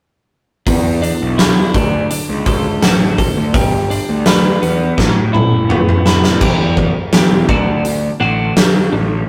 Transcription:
0.67 E2, kick, open hi-hat
1.02 D4, open hi-hat
1.22 B1
1.38 E4, snare, open hi-hat
1.74 D2 D3, kick, open hi-hat
2.10 D4, open hi-hat
2.29 C#2
2.46 A4, kick, open hi-hat
2.82 A1 F#4, snare, open hi-hat
3.18 A4, kick, open hi-hat
3.37 D2
3.54 G1 G3, kick, open hi-hat
3.90 D4, open hi-hat
4.09 D2
4.26 B4, snare, open hi-hat
4.62 E2 B3, open hi-hat
4.97 A1 A2, kick, snare
5.15 A2
5.33 E4, mid tom
5.51 F#1
5.69 B3, mid tom
5.89 mid tom
6.05 F1 E4, snare
6.24 snare
6.41 E1 E2 E3 G3, kick, crash
6.59 E2
6.77 E2 E3, kick
7.13 E2 E3 G3, snare, open hi-hat
7.30 E1
7.48 D2 D3 D4 F#4, kick
7.84 D3 D4, open hi-hat
8.20 A1 D3 D4 F#4
8.56 D3 D4, snare, open hi-hat
8.92 A1 D3 D4

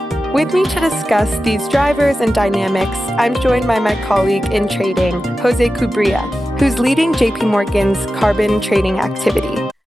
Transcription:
Already playing: D#3 A#3 C4 D#4 G4
0.11 D#2 A#4 D5, kick, closed hi-hat
0.24 D#5
0.38 D#3 G5, closed hi-hat
0.51 C6, closed hi-hat
0.65 D#2, kick, snare, closed hi-hat
0.78 C6
0.92 D#3 G5, closed hi-hat
1.05 D#5, closed hi-hat
1.19 A#4, kick, closed hi-hat
1.32 D#2 D#5
1.46 D#2 G5, closed hi-hat
1.59 C6, closed hi-hat
1.73 D#2 A#6, kick, snare, closed hi-hat
1.86 C6
2.00 D#2 G5, open hi-hat
2.14 closed hi-hat
2.27 A#1 D3 A#3 C4 D4 F4 A#4, kick, closed hi-hat
2.41 D5
2.54 A#2 F4 F5, closed hi-hat
2.68 G4 C6, closed hi-hat
2.81 A#1 G4, kick, snare, closed hi-hat
2.95 C6
3.08 A#2 F5, closed hi-hat
3.21 D5, closed hi-hat
3.35 A#4 C5, kick, closed hi-hat
3.48 A#1 D5
3.62 A#1 F5, closed hi-hat
3.76 A#4 C6, closed hi-hat
3.89 A#1 G4 A#6, kick, snare, closed hi-hat
4.03 C6
4.16 A#1 G4 F5, open hi-hat
4.30 closed hi-hat
4.43 A#1 A#4, kick, closed hi-hat
4.57 D5
4.70 A#2 F5, closed hi-hat
4.84 C6, closed hi-hat
4.97 A#1, kick, snare, closed hi-hat
5.11 C6
5.24 A#2 F5, closed hi-hat
5.38 D5, closed hi-hat
5.51 A#4, kick, closed hi-hat
5.65 A#1 D5
5.78 A#1 F5, closed hi-hat
5.92 C6, closed hi-hat
6.05 A#1 A#6, kick, snare, closed hi-hat
6.19 C6
6.32 C2 C3 G3 C4 D#4 G4 D#5, open hi-hat
6.46 closed hi-hat
6.59 G4, kick, closed hi-hat
6.73 C5
6.86 C3 A#4 D#5, closed hi-hat
7.00 C6, closed hi-hat
7.13 C2 C5, kick, snare, closed hi-hat
7.27 C6
7.40 C3 A#4 D#5, closed hi-hat
7.54 C5, closed hi-hat
7.67 G4, kick, closed hi-hat
7.81 C2 C5
7.94 C2 D#5, closed hi-hat
8.08 C6, closed hi-hat
8.21 C2 C5 G6, kick, snare, closed hi-hat
8.35 C6
8.48 C2 C5 D#5, open hi-hat
8.62 closed hi-hat
8.75 C2 G4 C5, kick, closed hi-hat
8.89 C5
9.02 C3 D#5, closed hi-hat
9.16 C6, closed hi-hat
9.29 C2 D5, kick, snare, closed hi-hat
9.43 C6
9.56 C3 C5 D#5, closed hi-hat

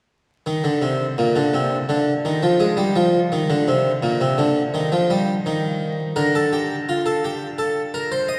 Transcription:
0.46 D#3
0.64 D3
0.82 C3
1.18 A#2
1.36 D3
1.54 C3
1.89 D3
2.25 D#3
2.43 F3
2.60 G#3
2.77 G3
2.96 F3
3.32 D#3
3.50 D3
3.68 C3
4.03 A#2
4.21 C3
4.38 D3
4.74 D#3
4.92 F3
5.10 G3
5.46 D#3
6.16 D3 A#4
6.35 A4
6.53 G4
6.89 F4
7.06 A4
7.24 G4
7.58 A4
7.94 A#4
8.12 C5
8.29 D#5

